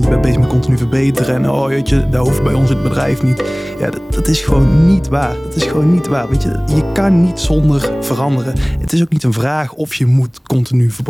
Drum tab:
HH |x-xx-x|x-xx-x|x-xx-x|x-xx-x|
SD |---r--|---r--|---r--|---r--|
BD |o----o|-----o|o----o|--o--o|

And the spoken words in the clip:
Je bent bezig met continu verbeteren. En oh, weet je, dat hoeft bij ons het bedrijf niet. Ja, dat, dat, is gewoon niet waar. Dat is gewoon niet waar. Weet je, je kan niet zonder veranderen. Het is ook niet een vraag of je moet continu,